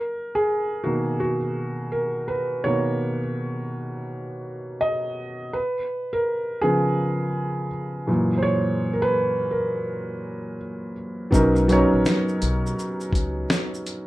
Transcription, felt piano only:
Already playing: A#4
0.35 G#4
0.84 B2 D#3 A#3 F#4
1.20 F#4
1.92 A#4
2.28 B4
2.64 B2 D#3 A#3 C#5
4.81 D#5
5.53 B4
6.13 A#4
6.61 C#3 F3 B3 G#4
8.07 F#2 A#2 E3
8.38 C5
8.43 C#5
8.93 A#4
9.02 B4
9.51 A#4
11.31 F#3 B3 C#4 D#4
11.35 A#4
11.68 F#3 B3 C#4 D#4
11.73 C#5

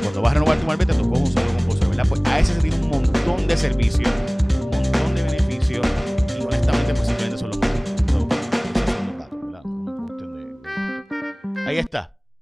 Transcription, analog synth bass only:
0.35 D1
0.47 D1
0.91 A#1
1.14 F1
1.71 G1
1.82 G1
2.93 G1
3.38 G1
3.95 D1
4.05 D1
4.73 C2
5.84 D1
6.52 A#1
7.53 D1
7.63 D1
8.08 D2
8.75 G1

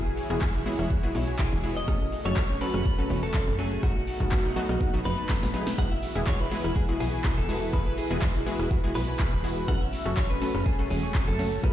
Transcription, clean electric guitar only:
Already playing: G#4
1.39 G#4
1.77 D#5
2.25 C#5
2.61 B4
3.23 A4
3.59 G#4
3.83 F#4
5.05 B4
5.78 F#5
5.91 E5
6.27 C#5
6.40 B4
6.76 G#4
7.00 G#4
7.38 A4
7.73 B4
7.86 B4
7.98 G#4
8.95 B4
9.68 F#5
9.81 E5
10.17 C#5
10.30 B4
10.66 G#4
10.90 G#4
11.27 A4
11.63 B4

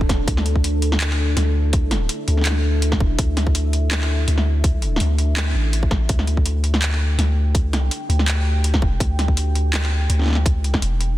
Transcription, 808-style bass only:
Already playing: E1
0.28 D2
1.37 D2
2.28 D2
3.00 E1
3.19 D2
4.28 D2
5.01 D2
5.55 A1
6.09 D2
7.18 D2
7.69 C#2
8.09 D2
8.82 E1
9.00 D2
10.09 D2
10.59 C#2
10.82 E1

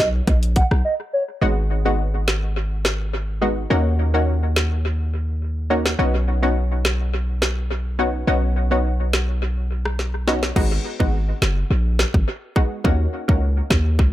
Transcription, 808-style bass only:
0.00 B1
0.27 A#1
0.71 B1
1.42 G#1
3.70 D#2
5.99 B1
8.28 B1
10.56 G#1
11.00 G#1
11.42 F#1
11.71 A#1
12.14 G#1
12.85 D#2
13.29 C#2
13.70 D#2
13.99 C#2

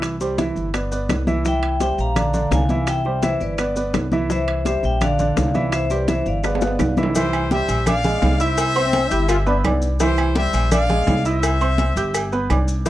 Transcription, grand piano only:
Already playing: E3 E4 E5
0.21 G3 G4 C5
0.38 E3 E4 E5
0.74 B3 B4 D5
0.92 B3 B4 D5
1.27 E3 E4 E5
1.45 E3 E4 E5
1.80 G3 G4 C5
2.16 D3 D4 D5
2.34 D3 D4 D5
2.70 E3 E4 E5
3.05 G3 G4 C5
3.23 E3 E4 E5
3.59 B3 B4 D5
3.76 B3 B4 D5
4.12 E3 E4 E5
4.30 E3 E4 E5
4.65 G3 G4 C5
5.01 D3 D4 D5
5.19 D3 D4 D5
5.54 E3 E4 E5
5.90 G3 G4 C5
6.08 E3 E4 E5
6.44 B3 B4 D5
6.62 B3 B4 D5
6.97 E3 E4 E5
7.16 E3 E4 E5
7.51 G3 G4 G5
7.87 D4 D5 D6
8.04 G#3 G#4 G#5
8.40 E4 E5 E6
8.76 C4 C5 C6
9.11 G4 G5 G6
9.46 B3 B4 B5
9.65 D4 D5 D6
10.00 E3 E4 E5
10.36 G3 G4 G5
10.72 D4 D5 D6
10.89 G#3 G#4 G#5
11.25 E4 E5 E6
11.61 C4 C5 C6
11.97 G4 G5 G6
12.32 B3 B4 B5
12.51 D4 D5 D6
12.86 E3 E4 E5

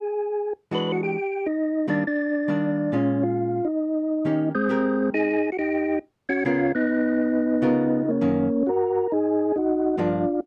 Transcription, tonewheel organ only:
Already playing: G#4
0.75 B4
0.92 F#4
1.03 G4
1.46 D#4
1.90 D4
2.07 D4
2.96 C#4
3.23 F4
3.65 D#4
4.55 G#3 C4
5.14 D#4 G#4
5.52 F#4
5.59 D#4 G4
6.29 C#4 F#4
6.46 C#4 F4
6.75 B3 D#4
8.09 A#3 C#4
8.67 F#4 A#4
9.12 D#4 G#4
9.56 D#4 F#4
9.99 D4 F4

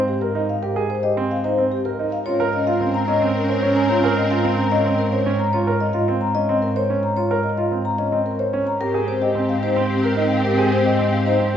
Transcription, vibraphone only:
0.08 G4
0.21 A#4
0.49 F5
0.63 A#4
0.90 C5
1.03 D#5
1.31 F5
1.44 C5
1.72 G4
1.85 A#4
2.12 F5
2.26 C#5
2.53 D#5
2.67 F5
2.94 A#5
3.08 D#5
3.35 A#4
3.49 C#5
3.76 A#5
3.89 C#5
4.17 D#5
4.31 F5
4.58 A#5
4.72 D#5
4.99 A#4
5.12 C#5
5.39 A#5
5.53 C#5
5.80 D#5
5.93 F5
6.21 A#5
6.35 D#5
6.62 A#4
6.76 C#5
7.03 A#5
7.16 C#5
7.43 D#5
7.58 F5
7.85 A#5
7.98 D#5
8.26 A#4
8.39 C#5
8.67 A#5
8.81 A#4
9.08 C5
9.22 D#5
9.49 F5
9.63 C5
9.90 G4
10.04 A#4
10.31 F5
10.45 A#4
10.72 C5
11.13 F5
11.26 C5

